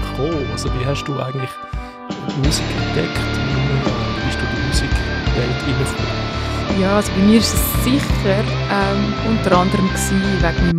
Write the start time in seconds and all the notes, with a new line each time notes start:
Already playing: G1 G2 G4 D5
0.32 F1 D4, ride
0.67 G1 B3, kick, ride
1.02 D4
1.39 G4
1.73 B3, kick
2.09 G3, snare
2.28 snare
2.44 D1 D2 A2 D3 A3 F4 D5, kick, crash
2.78 D2 A2 D3 F5, crash
3.13 D1 D2 A2 D3, crash
3.50 C2 D2 A2 D3, crash
3.83 D2 A2 D3 D5, snare, crash
3.87 D1
4.17 D2 A2 G5, crash
4.21 D1 D3
4.56 D1 D2 A2 D3, crash
4.74 kick
4.91 D1 D2 A2 D3, kick, crash
5.24 C2 D2 A2 D3 F5, kick, crash
5.62 D1 D2 A2 D3, crash
5.96 D1 D2 A2 D3 E5, crash
6.32 D1 D2 A2 D3, crash
6.67 D1 D2 A2 D3 D5, snare, crash
7.03 D1 D2 A2 D3, crash
7.39 F1 D2 A2 D3 D5, crash
7.57 kick
7.74 B1 D2 A2 D3, kick, crash
8.09 C2 C3 G3 C4 E4 C5, kick, crash
8.45 C3 G3 C4 E5, snare, crash
8.80 C2 C3 G3 C4, crash
9.15 A1 C3 G3 C4, crash
9.50 C2 C3 G3 C4 C5, snare, crash
9.86 C2 C3 G3 C4, crash
9.90 G5
10.21 C2 C3 G3 C4, crash
10.40 kick
10.57 F1 C3 G3 C4, kick, crash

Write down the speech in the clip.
gekommen? Also, wie hast du eigentlich die Musik entdeckt in jungen Jahren? Wie bist du in die Musikwelt hineingekommen? Ja, also bei mir ist das sicher ähm, unter anderem gewesen, wegen meiner